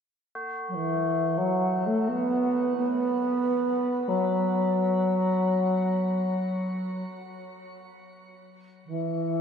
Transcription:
0, 0, Header, 1, 3, 480
1, 0, Start_track
1, 0, Tempo, 500000
1, 9031, End_track
2, 0, Start_track
2, 0, Title_t, "Tubular bells"
2, 0, Program_c, 0, 14
2, 338, Note_on_c, 0, 66, 37
2, 7615, Note_off_c, 0, 66, 0
2, 9031, End_track
3, 0, Start_track
3, 0, Title_t, "Bass flute"
3, 0, Program_c, 1, 73
3, 655, Note_on_c, 1, 54, 47
3, 710, Note_on_c, 1, 52, 64
3, 725, Note_off_c, 1, 54, 0
3, 1316, Note_on_c, 1, 54, 69
3, 1330, Note_off_c, 1, 52, 0
3, 1783, Note_on_c, 1, 57, 70
3, 1797, Note_off_c, 1, 54, 0
3, 1994, Note_on_c, 1, 59, 90
3, 2009, Note_off_c, 1, 57, 0
3, 2652, Note_off_c, 1, 59, 0
3, 2657, Note_on_c, 1, 59, 88
3, 3914, Note_on_c, 1, 54, 62
3, 3928, Note_off_c, 1, 59, 0
3, 6746, Note_off_c, 1, 54, 0
3, 8502, Note_on_c, 1, 52, 89
3, 9031, Note_off_c, 1, 52, 0
3, 9031, End_track
0, 0, End_of_file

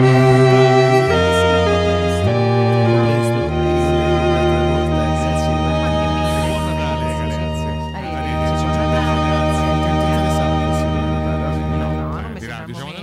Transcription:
0, 0, Header, 1, 5, 480
1, 0, Start_track
1, 0, Key_signature, -3, "major"
1, 0, Tempo, 1081081
1, 14, Time_signature, 3, 2, 24, 8
1, 494, Tempo, 1151631
1, 974, Tempo, 1263158
1, 1454, Tempo, 1401869
1, 1934, Tempo, 1507538
1, 2414, Tempo, 1657459
1, 4317, End_track
2, 0, Start_track
2, 0, Title_t, "Violin"
2, 0, Program_c, 0, 40
2, 22, Note_on_c, 0, 79, 58
2, 505, Note_on_c, 0, 77, 53
2, 511, Note_off_c, 0, 79, 0
2, 977, Note_on_c, 0, 80, 44
2, 982, Note_off_c, 0, 77, 0
2, 1453, Note_off_c, 0, 80, 0
2, 1455, Note_on_c, 0, 79, 40
2, 1925, Note_off_c, 0, 79, 0
2, 1929, Note_on_c, 0, 79, 41
2, 2174, Note_on_c, 0, 80, 46
2, 2179, Note_off_c, 0, 79, 0
2, 2412, Note_on_c, 0, 82, 44
2, 2417, Note_off_c, 0, 80, 0
2, 2645, Note_off_c, 0, 82, 0
2, 2647, Note_on_c, 0, 82, 42
2, 2882, Note_off_c, 0, 82, 0
2, 2892, Note_on_c, 0, 79, 49
2, 4013, Note_off_c, 0, 79, 0
2, 4317, End_track
3, 0, Start_track
3, 0, Title_t, "Violin"
3, 0, Program_c, 1, 40
3, 18, Note_on_c, 1, 76, 63
3, 504, Note_on_c, 1, 75, 56
3, 510, Note_off_c, 1, 76, 0
3, 977, Note_on_c, 1, 74, 44
3, 983, Note_off_c, 1, 75, 0
3, 1454, Note_off_c, 1, 74, 0
3, 1456, Note_on_c, 1, 75, 50
3, 1925, Note_off_c, 1, 75, 0
3, 1933, Note_on_c, 1, 75, 46
3, 2785, Note_off_c, 1, 75, 0
3, 2884, Note_on_c, 1, 75, 52
3, 4005, Note_off_c, 1, 75, 0
3, 4317, End_track
4, 0, Start_track
4, 0, Title_t, "Viola"
4, 0, Program_c, 2, 41
4, 10, Note_on_c, 2, 67, 81
4, 491, Note_on_c, 2, 70, 81
4, 498, Note_off_c, 2, 67, 0
4, 726, Note_on_c, 2, 68, 57
4, 732, Note_off_c, 2, 70, 0
4, 968, Note_off_c, 2, 68, 0
4, 970, Note_on_c, 2, 67, 64
4, 1200, Note_on_c, 2, 65, 55
4, 1206, Note_off_c, 2, 67, 0
4, 1447, Note_off_c, 2, 65, 0
4, 1449, Note_on_c, 2, 65, 66
4, 1929, Note_on_c, 2, 63, 48
4, 1934, Note_off_c, 2, 65, 0
4, 2644, Note_off_c, 2, 63, 0
4, 2888, Note_on_c, 2, 63, 58
4, 4009, Note_off_c, 2, 63, 0
4, 4317, End_track
5, 0, Start_track
5, 0, Title_t, "Cello"
5, 0, Program_c, 3, 42
5, 0, Note_on_c, 3, 48, 68
5, 492, Note_off_c, 3, 48, 0
5, 494, Note_on_c, 3, 41, 55
5, 976, Note_on_c, 3, 46, 52
5, 981, Note_off_c, 3, 41, 0
5, 1451, Note_off_c, 3, 46, 0
5, 1453, Note_on_c, 3, 39, 46
5, 2785, Note_off_c, 3, 39, 0
5, 2890, Note_on_c, 3, 39, 49
5, 4011, Note_off_c, 3, 39, 0
5, 4317, End_track
0, 0, End_of_file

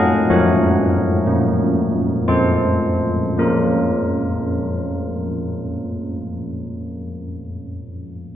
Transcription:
0, 0, Header, 1, 2, 480
1, 0, Start_track
1, 0, Key_signature, -5, "minor"
1, 0, Tempo, 956938
1, 147, Time_signature, 3, 2, 24, 8
1, 631, Tempo, 1029160
1, 1111, Tempo, 1125704
1, 3696, End_track
2, 0, Start_track
2, 0, Title_t, "Church bells"
2, 0, Program_c, 0, 14
2, 0, Note_on_c, 0, 54, 69
2, 0, Note_on_c, 0, 70, 54
2, 0, Note_on_c, 0, 75, 93
2, 54, Note_off_c, 0, 54, 0
2, 125, Note_off_c, 0, 70, 0
2, 136, Note_off_c, 0, 75, 0
2, 151, Note_on_c, 0, 73, 83
2, 152, Note_on_c, 0, 53, 77
2, 153, Note_on_c, 0, 70, 51
2, 537, Note_off_c, 0, 53, 0
2, 636, Note_on_c, 0, 58, 68
2, 1018, Note_off_c, 0, 58, 0
2, 1094, Note_off_c, 0, 73, 0
2, 1095, Note_off_c, 0, 70, 0
2, 1108, Note_on_c, 0, 72, 81
2, 1110, Note_on_c, 0, 53, 59
2, 1110, Note_on_c, 0, 69, 50
2, 1490, Note_off_c, 0, 53, 0
2, 1567, Note_off_c, 0, 72, 0
2, 1568, Note_off_c, 0, 69, 0
2, 1576, Note_on_c, 0, 58, 58
2, 1580, Note_on_c, 0, 65, 51
2, 1582, Note_on_c, 0, 70, 61
2, 3229, Note_off_c, 0, 58, 0
2, 3233, Note_off_c, 0, 65, 0
2, 3235, Note_off_c, 0, 70, 0
2, 3696, End_track
0, 0, End_of_file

